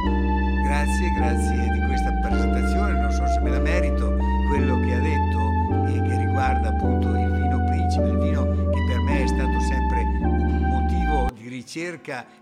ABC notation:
X:1
M:6/8
L:1/8
Q:3/8=53
K:Clyd
V:1 name="Soft synth lead"
a2 a g3 | =f3 d2 _b | a3 g3 | f3 d2 b |
a3 g2 g |]
V:2 name="Tine electric piano"
[G,D_E=F_B]2 z [G,DEFAB]2 z | [G,D_E=FA_B]2 z [G,DEFA]2 z | [G,B,DFA]2 z [B,DEGA]2 z | [G,B,DFB]2 z [F,G,B,DFA]2 z |
[=F,_B,D_E^FG]2 z [=F,B,DE=F]2 z |]
V:3 name="Analog synth bass" clef=bass
C,,3 D,,2 _B,,, | C,,6 | E,,3 F,,2 D,, | E,,6 |
C,,3 D,,2 _B,,, |]